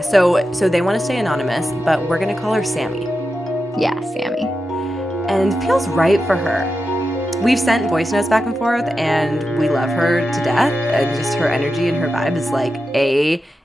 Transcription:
0.05 bass clarinet B2, string section D#4 A#4, marimba D#4 F5
0.33 marimba F#4 F#5
0.47 marimba D#4
0.60 marimba B4
0.74 marimba F4
0.88 marimba D#5
1.01 marimba C#4
1.15 marimba F5
1.29 marimba F4 D#5
1.56 marimba D#4 F#5
1.70 marimba F4
1.84 marimba F5
1.97 marimba B4
2.10 marimba D#5
2.24 marimba D#4 F5
2.51 marimba F#4 F#5
2.65 marimba D#4
2.78 marimba B4
2.92 marimba F4
3.06 marimba D#5
3.19 marimba C#4
3.33 marimba F5
3.46 marimba F4 D#5
3.74 marimba D#4 F#5
3.88 marimba F4
4.02 marimba F5
4.15 marimba B4
4.29 marimba D#5
4.42 bass clarinet F#2, marimba C#4 F#5, string section F4 A#4
4.69 marimba F#4 A#5
4.83 marimba C#4
4.97 marimba C5
5.10 marimba F4
5.24 marimba F5
5.37 marimba C4
5.52 marimba F#5
5.65 marimba F4 F5
5.92 marimba C#4 A#5
6.06 marimba F4
6.19 marimba F#5
6.33 marimba C5
6.46 marimba F5
6.59 marimba C#4 F#5
6.87 marimba F#4 A#5
7.01 marimba C#4
7.15 marimba C5
7.28 marimba F4
7.42 marimba F5
7.56 marimba C4
7.70 marimba F#5
7.83 marimba F4 F5
8.10 marimba C#4 A#5
8.24 marimba F4
8.38 marimba F#5
8.51 marimba C5
8.65 marimba F5
8.79 bass clarinet A#2, marimba D4 F5, string section G#4 D5
9.06 marimba G#4 G#5
9.20 marimba D4
9.33 marimba A#4
9.47 marimba F4
9.60 marimba D5
9.74 marimba C4
9.87 marimba F5
10.01 marimba F4 D5
10.29 marimba D4 G#5
10.42 marimba F4
10.56 marimba F5
10.69 marimba C5
10.83 marimba D5
10.97 marimba D4 F5
11.24 marimba G#4 G#5
11.38 marimba D4
11.51 marimba A#4
11.65 marimba F4
11.79 marimba D5
11.92 marimba C4
12.06 marimba F5
12.19 marimba F4 D5
12.47 marimba D4 G#5
12.60 marimba F4
12.74 marimba F5
12.87 marimba C5
13.02 marimba D5

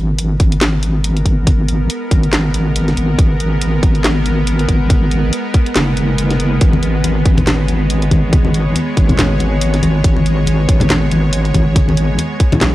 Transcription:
Already playing: wobble bass G#1, synth drone G#3 B3 A#4
0.19 closed hi-hat
0.40 wobble bass G#1, kick, closed hi-hat
0.52 closed hi-hat
0.61 snare, clap, closed hi-hat
0.83 closed hi-hat
1.04 closed hi-hat
1.17 closed hi-hat
1.26 wobble bass G#1, kick, closed hi-hat
1.47 kick, closed hi-hat
1.69 closed hi-hat
1.90 closed hi-hat
2.11 wobble bass G#1, kick, closed hi-hat
2.23 closed hi-hat
2.33 snare, clap, closed hi-hat
2.54 closed hi-hat
2.76 closed hi-hat
2.88 snare, closed hi-hat
2.97 wobble bass G#1, closed hi-hat
3.18 wobble bass G#1, kick, closed hi-hat
3.40 closed hi-hat
3.61 closed hi-hat
3.83 wobble bass G#1, kick, closed hi-hat
3.95 closed hi-hat
4.04 snare, clap, closed hi-hat
4.26 closed hi-hat
4.47 closed hi-hat
4.59 closed hi-hat
4.69 wobble bass G#1, kick, closed hi-hat
4.90 kick, closed hi-hat
5.11 closed hi-hat
5.33 closed hi-hat
5.54 kick, closed hi-hat
5.66 closed hi-hat
5.76 wobble bass F#1, snare, clap, closed hi-hat
5.97 closed hi-hat
6.18 closed hi-hat
6.31 snare, closed hi-hat
6.40 closed hi-hat
6.61 wobble bass G#1, synth drone C#5, kick, closed hi-hat
6.73 high conga
6.83 closed hi-hat
7.04 closed hi-hat, high conga
7.26 wobble bass G#1, kick, closed hi-hat
7.38 closed hi-hat, high conga, low conga
7.47 snare, clap, closed hi-hat, low conga
7.68 closed hi-hat, high conga
7.90 closed hi-hat
8.02 closed hi-hat
8.11 wobble bass G#1, kick, closed hi-hat, high conga
8.33 kick, closed hi-hat
8.45 high conga
8.54 closed hi-hat
8.76 closed hi-hat, high conga
8.97 wobble bass G#1, kick, closed hi-hat
9.09 closed hi-hat, high conga, low conga
9.19 snare, clap, closed hi-hat, low conga
9.40 closed hi-hat, high conga
9.61 closed hi-hat
9.74 snare, closed hi-hat
9.83 wobble bass G#1, closed hi-hat, high conga
10.04 wobble bass G#1, kick, closed hi-hat
10.16 high conga
10.26 closed hi-hat
10.46 closed hi-hat, high conga
10.69 wobble bass G#1, kick, closed hi-hat
10.80 closed hi-hat, high conga, low conga
10.90 snare, clap, closed hi-hat, low conga
11.11 closed hi-hat, high conga
11.33 closed hi-hat
11.45 closed hi-hat
11.54 wobble bass G#1, kick, closed hi-hat, high conga
11.76 kick, closed hi-hat
11.89 high conga
11.97 closed hi-hat
12.18 closed hi-hat, high conga
12.40 kick, closed hi-hat
12.52 closed hi-hat, high conga, low conga
12.61 wobble bass A#1, snare, clap, closed hi-hat, low conga

